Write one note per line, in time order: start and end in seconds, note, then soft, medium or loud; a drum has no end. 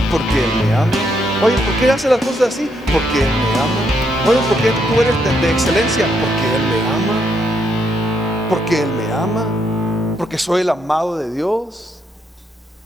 0.00 0.28 A1 loud
0.00 0.29 A2 loud
0.30 0.60 A1 medium
0.30 0.61 A2 loud
0.30 kick loud
0.30 crash medium
0.62 0.91 A1 medium
0.62 0.87 A2 medium
0.93 1.53 G2 loud
0.93 1.56 G3 loud
0.93 snare loud
0.93 crash medium
1.57 1.87 A1 loud
1.57 1.89 A2 loud
1.57 kick loud
1.57 crash medium
2.22 snare loud
2.22 crash medium
2.87 3.18 D2 medium
2.87 3.21 D3 loud
2.87 kick loud
2.87 crash medium
3.21 3.85 A1 medium
3.21 3.89 A2 medium
3.21 kick loud
3.55 snare loud
3.55 crash medium
3.89 4.55 C2 medium
3.89 4.58 C3 loud
3.89 kick loud
4.24 snare medium
4.41 snare medium
4.58 4.92 A1 loud
4.58 4.91 A2 loud
4.58 high tom medium
4.76 high tom medium
4.92 5.27 D2 loud
4.92 5.28 D3 medium
4.92 mid tom medium
5.12 mid tom medium
5.29 5.64 C2 loud
5.29 5.64 C3 loud
5.29 floor tom loud
5.49 floor tom loud
5.65 10.10 A1 loud
5.65 10.13 A2 loud
5.65 10.14 E3 loud
5.65 10.15 A3 loud
5.65 snare medium
5.65 floor tom medium
5.65 ride bell medium